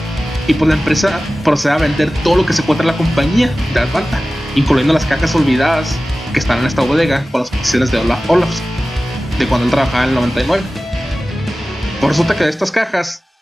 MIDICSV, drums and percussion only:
0, 0, Header, 1, 2, 480
1, 0, Start_track
1, 0, Key_signature, 4, "minor"
1, 0, Tempo, 358852
1, 480, Time_signature, 4, 2, 24, 8
1, 16649, End_track
2, 0, Start_track
2, 0, Title_t, "Drums"
2, 226, Note_on_c, 9, 51, 75
2, 233, Note_on_c, 9, 36, 108
2, 360, Note_off_c, 9, 51, 0
2, 367, Note_off_c, 9, 36, 0
2, 462, Note_on_c, 9, 51, 120
2, 473, Note_on_c, 9, 36, 127
2, 596, Note_off_c, 9, 51, 0
2, 607, Note_off_c, 9, 36, 0
2, 710, Note_on_c, 9, 51, 74
2, 844, Note_off_c, 9, 51, 0
2, 944, Note_on_c, 9, 51, 99
2, 953, Note_on_c, 9, 36, 107
2, 1078, Note_off_c, 9, 51, 0
2, 1087, Note_off_c, 9, 36, 0
2, 1181, Note_on_c, 9, 51, 72
2, 1314, Note_off_c, 9, 51, 0
2, 1430, Note_on_c, 9, 51, 105
2, 1442, Note_on_c, 9, 38, 125
2, 1564, Note_off_c, 9, 51, 0
2, 1576, Note_off_c, 9, 38, 0
2, 1679, Note_on_c, 9, 51, 79
2, 1813, Note_off_c, 9, 51, 0
2, 1921, Note_on_c, 9, 51, 105
2, 2055, Note_off_c, 9, 51, 0
2, 2158, Note_on_c, 9, 51, 86
2, 2292, Note_off_c, 9, 51, 0
2, 2400, Note_on_c, 9, 36, 122
2, 2400, Note_on_c, 9, 51, 127
2, 2533, Note_off_c, 9, 36, 0
2, 2534, Note_off_c, 9, 51, 0
2, 2650, Note_on_c, 9, 51, 81
2, 2783, Note_off_c, 9, 51, 0
2, 2887, Note_on_c, 9, 36, 105
2, 2895, Note_on_c, 9, 51, 101
2, 3021, Note_off_c, 9, 36, 0
2, 3028, Note_off_c, 9, 51, 0
2, 3127, Note_on_c, 9, 36, 104
2, 3141, Note_on_c, 9, 51, 80
2, 3260, Note_off_c, 9, 36, 0
2, 3274, Note_off_c, 9, 51, 0
2, 3370, Note_on_c, 9, 51, 111
2, 3382, Note_on_c, 9, 38, 119
2, 3504, Note_off_c, 9, 51, 0
2, 3516, Note_off_c, 9, 38, 0
2, 3617, Note_on_c, 9, 51, 74
2, 3751, Note_off_c, 9, 51, 0
2, 3859, Note_on_c, 9, 51, 110
2, 3993, Note_off_c, 9, 51, 0
2, 4086, Note_on_c, 9, 36, 104
2, 4098, Note_on_c, 9, 51, 73
2, 4219, Note_off_c, 9, 36, 0
2, 4232, Note_off_c, 9, 51, 0
2, 4325, Note_on_c, 9, 36, 117
2, 4334, Note_on_c, 9, 51, 110
2, 4459, Note_off_c, 9, 36, 0
2, 4468, Note_off_c, 9, 51, 0
2, 4584, Note_on_c, 9, 51, 66
2, 4717, Note_off_c, 9, 51, 0
2, 4805, Note_on_c, 9, 36, 110
2, 4807, Note_on_c, 9, 51, 106
2, 4939, Note_off_c, 9, 36, 0
2, 4941, Note_off_c, 9, 51, 0
2, 5044, Note_on_c, 9, 36, 108
2, 5053, Note_on_c, 9, 51, 77
2, 5178, Note_off_c, 9, 36, 0
2, 5187, Note_off_c, 9, 51, 0
2, 5279, Note_on_c, 9, 51, 100
2, 5291, Note_on_c, 9, 38, 121
2, 5412, Note_off_c, 9, 51, 0
2, 5424, Note_off_c, 9, 38, 0
2, 5518, Note_on_c, 9, 36, 108
2, 5526, Note_on_c, 9, 51, 69
2, 5652, Note_off_c, 9, 36, 0
2, 5660, Note_off_c, 9, 51, 0
2, 5765, Note_on_c, 9, 51, 100
2, 5898, Note_off_c, 9, 51, 0
2, 6001, Note_on_c, 9, 51, 82
2, 6134, Note_off_c, 9, 51, 0
2, 6236, Note_on_c, 9, 36, 123
2, 6242, Note_on_c, 9, 49, 113
2, 6370, Note_off_c, 9, 36, 0
2, 6375, Note_off_c, 9, 49, 0
2, 6473, Note_on_c, 9, 51, 76
2, 6607, Note_off_c, 9, 51, 0
2, 6713, Note_on_c, 9, 36, 111
2, 6715, Note_on_c, 9, 51, 115
2, 6847, Note_off_c, 9, 36, 0
2, 6849, Note_off_c, 9, 51, 0
2, 6952, Note_on_c, 9, 36, 116
2, 6956, Note_on_c, 9, 51, 74
2, 7086, Note_off_c, 9, 36, 0
2, 7090, Note_off_c, 9, 51, 0
2, 7184, Note_on_c, 9, 51, 105
2, 7196, Note_on_c, 9, 38, 127
2, 7318, Note_off_c, 9, 51, 0
2, 7330, Note_off_c, 9, 38, 0
2, 7427, Note_on_c, 9, 51, 78
2, 7561, Note_off_c, 9, 51, 0
2, 7670, Note_on_c, 9, 51, 112
2, 7804, Note_off_c, 9, 51, 0
2, 7901, Note_on_c, 9, 51, 81
2, 7907, Note_on_c, 9, 36, 103
2, 8035, Note_off_c, 9, 51, 0
2, 8041, Note_off_c, 9, 36, 0
2, 8153, Note_on_c, 9, 36, 124
2, 8153, Note_on_c, 9, 51, 117
2, 8286, Note_off_c, 9, 36, 0
2, 8287, Note_off_c, 9, 51, 0
2, 8385, Note_on_c, 9, 51, 75
2, 8518, Note_off_c, 9, 51, 0
2, 8630, Note_on_c, 9, 51, 99
2, 8631, Note_on_c, 9, 36, 110
2, 8763, Note_off_c, 9, 51, 0
2, 8764, Note_off_c, 9, 36, 0
2, 8858, Note_on_c, 9, 51, 71
2, 8992, Note_off_c, 9, 51, 0
2, 9100, Note_on_c, 9, 51, 102
2, 9112, Note_on_c, 9, 38, 115
2, 9234, Note_off_c, 9, 51, 0
2, 9246, Note_off_c, 9, 38, 0
2, 9343, Note_on_c, 9, 51, 71
2, 9477, Note_off_c, 9, 51, 0
2, 9579, Note_on_c, 9, 51, 112
2, 9712, Note_off_c, 9, 51, 0
2, 9832, Note_on_c, 9, 51, 81
2, 9966, Note_off_c, 9, 51, 0
2, 10070, Note_on_c, 9, 51, 109
2, 10075, Note_on_c, 9, 36, 122
2, 10203, Note_off_c, 9, 51, 0
2, 10209, Note_off_c, 9, 36, 0
2, 10319, Note_on_c, 9, 51, 74
2, 10453, Note_off_c, 9, 51, 0
2, 10557, Note_on_c, 9, 36, 108
2, 10567, Note_on_c, 9, 51, 109
2, 10691, Note_off_c, 9, 36, 0
2, 10701, Note_off_c, 9, 51, 0
2, 10797, Note_on_c, 9, 36, 97
2, 10808, Note_on_c, 9, 51, 79
2, 10931, Note_off_c, 9, 36, 0
2, 10942, Note_off_c, 9, 51, 0
2, 11017, Note_on_c, 9, 51, 115
2, 11029, Note_on_c, 9, 38, 110
2, 11151, Note_off_c, 9, 51, 0
2, 11163, Note_off_c, 9, 38, 0
2, 11279, Note_on_c, 9, 51, 82
2, 11412, Note_off_c, 9, 51, 0
2, 11500, Note_on_c, 9, 51, 123
2, 11633, Note_off_c, 9, 51, 0
2, 11746, Note_on_c, 9, 51, 89
2, 11748, Note_on_c, 9, 36, 106
2, 11880, Note_off_c, 9, 51, 0
2, 11881, Note_off_c, 9, 36, 0
2, 11988, Note_on_c, 9, 51, 127
2, 11991, Note_on_c, 9, 36, 127
2, 12122, Note_off_c, 9, 51, 0
2, 12125, Note_off_c, 9, 36, 0
2, 12231, Note_on_c, 9, 51, 73
2, 12364, Note_off_c, 9, 51, 0
2, 12469, Note_on_c, 9, 51, 113
2, 12471, Note_on_c, 9, 36, 118
2, 12602, Note_off_c, 9, 51, 0
2, 12604, Note_off_c, 9, 36, 0
2, 12695, Note_on_c, 9, 51, 77
2, 12705, Note_on_c, 9, 36, 102
2, 12829, Note_off_c, 9, 51, 0
2, 12839, Note_off_c, 9, 36, 0
2, 12952, Note_on_c, 9, 51, 103
2, 12964, Note_on_c, 9, 38, 117
2, 13085, Note_off_c, 9, 51, 0
2, 13097, Note_off_c, 9, 38, 0
2, 13185, Note_on_c, 9, 51, 71
2, 13188, Note_on_c, 9, 36, 107
2, 13319, Note_off_c, 9, 51, 0
2, 13322, Note_off_c, 9, 36, 0
2, 13410, Note_on_c, 9, 48, 69
2, 13543, Note_off_c, 9, 48, 0
2, 13662, Note_on_c, 9, 38, 90
2, 13795, Note_off_c, 9, 38, 0
2, 13903, Note_on_c, 9, 49, 125
2, 13903, Note_on_c, 9, 57, 92
2, 13904, Note_on_c, 9, 36, 107
2, 14037, Note_off_c, 9, 49, 0
2, 14037, Note_off_c, 9, 57, 0
2, 14038, Note_off_c, 9, 36, 0
2, 14152, Note_on_c, 9, 57, 54
2, 14286, Note_off_c, 9, 57, 0
2, 14375, Note_on_c, 9, 57, 86
2, 14387, Note_on_c, 9, 38, 106
2, 14509, Note_off_c, 9, 57, 0
2, 14521, Note_off_c, 9, 38, 0
2, 14621, Note_on_c, 9, 57, 62
2, 14622, Note_on_c, 9, 36, 103
2, 14755, Note_off_c, 9, 57, 0
2, 14756, Note_off_c, 9, 36, 0
2, 14863, Note_on_c, 9, 36, 93
2, 14869, Note_on_c, 9, 57, 90
2, 14997, Note_off_c, 9, 36, 0
2, 15003, Note_off_c, 9, 57, 0
2, 15092, Note_on_c, 9, 57, 59
2, 15226, Note_off_c, 9, 57, 0
2, 15337, Note_on_c, 9, 57, 91
2, 15349, Note_on_c, 9, 38, 113
2, 15471, Note_off_c, 9, 57, 0
2, 15483, Note_off_c, 9, 38, 0
2, 15583, Note_on_c, 9, 57, 59
2, 15717, Note_off_c, 9, 57, 0
2, 15822, Note_on_c, 9, 36, 110
2, 15824, Note_on_c, 9, 57, 92
2, 15956, Note_off_c, 9, 36, 0
2, 15958, Note_off_c, 9, 57, 0
2, 16071, Note_on_c, 9, 57, 58
2, 16205, Note_off_c, 9, 57, 0
2, 16291, Note_on_c, 9, 57, 81
2, 16303, Note_on_c, 9, 38, 109
2, 16425, Note_off_c, 9, 57, 0
2, 16437, Note_off_c, 9, 38, 0
2, 16536, Note_on_c, 9, 57, 58
2, 16649, Note_off_c, 9, 57, 0
2, 16649, End_track
0, 0, End_of_file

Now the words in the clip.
Y pues la empresa procede a vender todo lo que se encuentra en la compañía de Advanta, incluyendo las cajas olvidadas que están en esta bodega con las posiciones de Olaf Olafsson, de cuando él trabajaba en el 99. Pues resulta que estas cajas